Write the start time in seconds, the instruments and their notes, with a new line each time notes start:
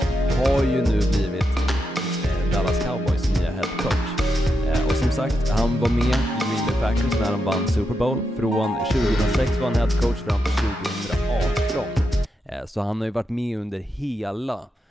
Already playing: synth keys C#5 F5
0.01 808-style bass F1, synth keys F3 F4 G#4 D#5, ambient pad F3 C4 D#4 G#4, kick, low conga, shaker
0.28 synth keys F3 F4 G#4 A#4, low conga, shaker
0.45 808-style bass F1, synth keys F3 F4 G#4 D5, kick, cross-stick, shaker
0.54 synth keys D#5
0.58 kick, high bongo, shaker
0.85 808-style bass G#1, low bongo, shaker
1.01 shaker
1.13 low conga, shaker
1.41 808-style bass C2, kick, cross-stick, shaker
1.57 cross-stick, low bongo, shaker
1.68 clap, high bongo, shaker
1.96 cross-stick, open hi-hat, shaker
2.13 shaker
2.23 808-style bass F1, synth keys F3 F4 G#4 D#5, kick, low conga, shaker
2.51 synth keys F3 F4 G#4 D#5, low conga, shaker
2.67 synth keys F3 F4 G#4 D#5, kick, cross-stick, shaker
2.80 high bongo, shaker
3.08 kick, low bongo, shaker
3.23 808-style bass F1, shaker
3.35 kick, low conga, shaker
3.63 cross-stick, shaker
3.79 cross-stick, low bongo, shaker
3.90 kick, clap, high bongo, shaker
4.17 808-style bass D#1, synth keys D#3 D#4 F#4 C#5, ambient pad D#3 A#3 C#4 G4, cross-stick, open hi-hat, shaker
4.26 synth keys G4
4.35 shaker
4.46 kick, low conga, shaker
4.73 synth keys D#3 D#4 G4 D#5, low conga, shaker
4.89 synth keys D#3 D#4 G4 C#5, kick, cross-stick, shaker
5.02 kick, high bongo, shaker
5.30 808-style bass D#1, low bongo, shaker
5.46 shaker
5.57 low conga, shaker
5.85 808-style bass A#1, kick, cross-stick, shaker
6.01 cross-stick, low bongo, shaker
6.13 clap, high bongo, shaker
6.29 synth keys G5 A#5
6.40 synth keys C6, cross-stick, open hi-hat, shaker
6.57 synth keys G5 A#5, shaker
6.67 808-style bass A#1, ambient pad G#3 C#4, synth keys A#3 F4 G#4 C#5, kick, cross-stick, low conga, shaker
6.95 synth keys A#3 F4 G#4 C5, low conga, shaker
7.11 synth keys A#3 F4 G#4 C#5, kick, cross-stick, shaker
7.24 high bongo, shaker
7.52 cross-stick, low bongo, shaker
7.68 808-style bass C#2, shaker
8.51 synth keys G5 A#5
8.63 synth keys F5 G#5
8.79 synth keys C#5 F5
8.90 808-style bass F1, synth keys F3 F4 G#4 D#5, kick, crash, low conga, shaker
9.17 synth keys F3 F4 G#4 D#5, low conga, shaker
9.34 808-style bass F1, synth keys F3 F4 G#4 D#5, kick, cross-stick, shaker
9.46 kick, high bongo, shaker
9.74 808-style bass G#1, low bongo, shaker
9.90 shaker
10.02 low conga, shaker
10.30 808-style bass C2, kick, cross-stick, shaker
10.46 cross-stick, low bongo, shaker
10.57 clap, high bongo, shaker
10.85 cross-stick, open hi-hat, shaker
11.02 shaker
11.12 808-style bass F1, synth keys F3 F4 G#4 D#5, kick, low conga, shaker
11.40 synth keys F3 F4 G#4 D#5, low conga, shaker
11.56 synth keys F3 F4 G#4 D#5, kick, cross-stick, shaker
11.69 high bongo, shaker
11.96 kick, low bongo, shaker
12.12 808-style bass F1, shaker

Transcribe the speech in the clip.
har ju nu blivit uh, Dallas Cowboys nya headcoach. Eh, och som sagt, han var med i Green Bay Packers när de vann Super Bowl. Från 2006 var han headcoach fram till 2018. Eh, så han har ju varit med under hela